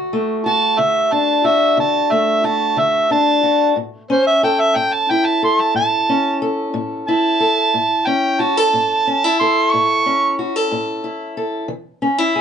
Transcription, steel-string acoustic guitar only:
0.00 0.38 D3 medium
0.00 0.13 A3 medium
0.00 0.45 F#4 medium
0.13 2.11 A3 medium
0.46 1.43 F#4 medium
0.78 1.38 D3 medium
1.12 3.10 D4 medium
1.45 2.43 F#4 medium
1.77 2.37 D3 medium
2.12 4.09 A3 medium
2.44 3.42 F#4 medium
2.76 3.36 D3 medium
3.11 3.73 D4 medium
3.43 3.76 F#4 medium
3.76 4.36 A2 medium
4.10 6.08 C#4 medium
4.43 5.42 A4 medium
4.75 5.35 A2 medium
5.10 7.08 E4 medium
5.43 6.41 A4 medium
5.75 6.34 A2 medium
6.09 7.70 C#4 medium
6.42 7.39 A4 medium
6.74 7.33 A2 medium
7.08 8.43 E4 medium
7.40 7.69 A4 medium
7.74 8.33 A2 medium
8.07 9.06 C#4 medium
8.40 8.57 F#4 medium
8.57 9.39 A4 medium
8.73 9.32 A2 medium
9.07 9.24 C#4 medium
9.24 11.03 E4 soft
9.41 10.38 A4 medium
9.74 10.32 A2 medium
10.06 11.66 C#4 medium
10.39 10.56 F#4 medium
10.56 11.36 A4 medium
10.71 11.30 A2 medium
11.04 11.66 E4 medium
11.37 11.66 A4 medium
11.68 12.28 E3 medium
12.02 12.18 C#4 medium
12.18 12.41 E4 soft
12.36 12.41 G#4 medium

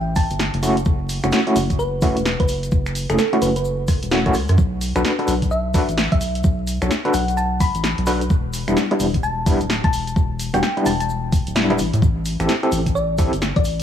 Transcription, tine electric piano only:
0.63 0.76 A3 loud
0.63 0.76 C#4 medium
0.63 0.76 E4 medium
0.63 0.76 F#4 loud
1.24 1.39 A3 medium
1.24 1.39 C#4 medium
1.24 1.39 E4 medium
1.24 1.39 F#4 loud
1.47 1.62 A3 medium
1.47 1.62 C#4 medium
1.47 1.62 E4 medium
1.47 1.62 F#4 loud
2.02 2.15 A3 loud
2.02 2.15 C#4 medium
2.02 2.15 E4 loud
2.02 2.15 F#4 loud
3.10 3.18 A3 medium
3.10 3.18 C#4 medium
3.10 3.18 E4 medium
3.10 3.18 G#4 medium
3.33 3.48 A3 medium
3.33 3.48 C#4 medium
3.33 3.48 E4 medium
3.33 3.48 F#4 loud
4.11 4.24 A3 medium
4.11 4.24 C#4 medium
4.11 4.24 E4 medium
4.11 4.24 F#4 medium
4.26 4.34 A3 loud
4.26 4.34 C#4 medium
4.26 4.34 E4 medium
4.26 4.34 F#4 loud
4.96 5.11 D4 medium
4.96 5.11 F#4 medium
4.96 5.11 A4 medium
4.96 5.11 B4 medium
5.19 5.34 D4 medium
5.19 5.34 F#4 medium
5.19 5.34 A4 medium
5.19 5.34 B4 medium
5.74 5.87 D4 loud
5.74 5.87 F#4 medium
5.74 5.87 A4 medium
5.74 5.87 B4 loud
6.82 6.90 D4 medium
6.82 6.90 F#4 medium
6.82 6.90 A4 medium
6.82 6.90 C#5 medium
7.05 7.20 D4 medium
7.05 7.20 F#4 medium
7.05 7.20 A4 medium
7.05 7.20 B4 loud
8.07 8.20 D4 loud
8.07 8.20 F#4 medium
8.07 8.20 A4 medium
8.07 8.20 B4 loud
8.68 8.83 G3 medium
8.68 8.83 B3 medium
8.68 8.83 D4 medium
8.68 8.83 E4 medium
8.91 9.06 G3 medium
8.91 9.06 B3 medium
8.91 9.06 D4 medium
8.91 9.06 E4 medium
9.46 9.59 G3 loud
9.46 9.59 B3 loud
9.46 9.59 D4 medium
9.46 9.59 E4 loud
10.54 10.62 G3 medium
10.54 10.62 B3 medium
10.54 10.62 D4 medium
10.54 10.62 F#4 medium
10.77 10.92 G3 medium
10.77 10.92 B3 medium
10.77 10.92 D4 medium
10.77 10.92 E4 loud
11.56 11.68 G3 medium
11.56 11.68 B3 medium
11.56 11.68 D4 medium
11.56 11.68 E4 medium
11.70 11.78 G3 loud
11.70 11.78 B3 medium
11.70 11.78 D4 medium
11.70 11.78 E4 loud
12.40 12.55 C4 medium
12.40 12.55 E4 medium
12.40 12.55 G4 medium
12.40 12.55 A4 medium
12.63 12.78 C4 medium
12.63 12.78 E4 medium
12.63 12.78 G4 medium
12.63 12.78 A4 loud
13.18 13.31 C4 loud
13.18 13.31 E4 loud
13.18 13.31 G4 loud
13.18 13.31 A4 loud

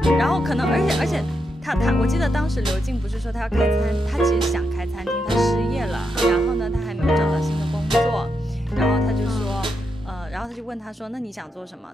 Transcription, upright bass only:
0.03 1.43 D#2 medium
1.48 muted upright bass stroke soft
1.76 3.48 G#1 medium
3.52 4.95 C#2 medium
4.99 muted upright bass stroke soft
5.28 6.69 G#1 medium
6.74 7.01 A#2 medium
7.02 7.85 D#2 medium
7.90 8.72 A#1 medium
8.76 10.45 G#1 medium

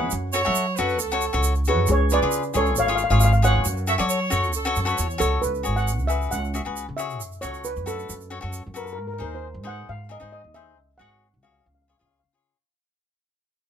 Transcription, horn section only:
0.33 0.74 C#5 loud
0.76 0.99 B4 loud
0.99 1.55 A4 loud
3.89 3.94 E5 loud
3.99 4.04 D5 loud
4.09 4.51 C#5 loud
4.55 4.88 A4 loud
4.88 4.98 B4 medium
4.99 5.43 C#5 medium

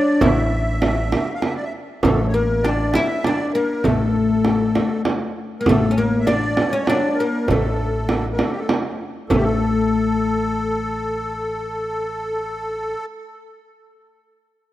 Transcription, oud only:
0.00 0.21 D4 medium
0.22 1.69 E4 medium
2.05 2.34 A3 medium
2.34 2.65 A#3 medium
2.65 2.95 D4 medium
2.95 3.26 E4 loud
3.27 3.57 D4 medium
3.55 3.85 A#3 medium
3.85 5.02 A3 medium
5.61 5.67 A#3 medium
5.69 5.92 A3 medium
5.91 5.98 C#4 medium
5.98 6.29 A#3 medium
6.27 6.70 D4 medium
6.73 6.88 C#4 medium
6.90 7.20 D4 medium
7.20 7.50 A#3 medium
7.51 8.67 A3 medium
9.31 12.93 A3 medium

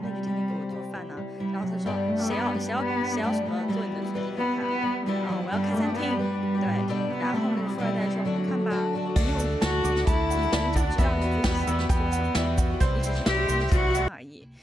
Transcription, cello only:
0.02 0.90 G3 medium
1.40 1.64 G3 medium
1.63 1.87 F#3 medium
1.85 2.10 G3 medium
2.08 2.32 A3 medium
2.30 2.56 B3 medium
2.54 2.77 G3 medium
2.78 3.20 B3 medium
3.23 3.44 A3 medium
3.46 3.70 A3 medium
3.69 4.14 G3 medium
4.38 4.59 B3 medium
4.60 5.03 B3 medium
5.06 5.29 G3 medium
5.28 5.51 F#3 medium
5.51 5.76 G3 medium
5.74 5.98 A3 medium
5.97 6.18 B3 medium
6.19 7.07 G3 medium
7.10 7.35 B3 medium
7.33 7.58 A3 medium
7.56 7.79 G3 medium
7.79 8.26 G3 medium
8.24 8.93 F#3 medium
9.62 10.04 F#4 medium
10.07 10.77 E4 loud
10.76 11.00 D4 medium
10.99 11.89 B3 medium
11.90 12.54 B3 medium
13.26 13.69 G4 loud
13.72 14.08 F#4 loud

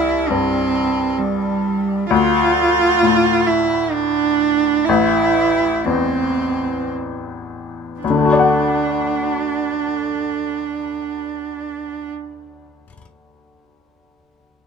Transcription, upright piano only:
0.00 2.07 C2 soft
0.30 2.11 G2 soft
2.10 4.83 D2 soft
3.03 4.88 A2 soft
4.89 7.99 A1 soft
5.86 8.02 E2 soft
8.04 12.83 D2 soft
8.10 12.86 D3 soft
8.18 12.89 A3 soft
8.25 12.93 F#4 soft
8.32 12.97 D5 soft
8.39 13.00 F#5 soft

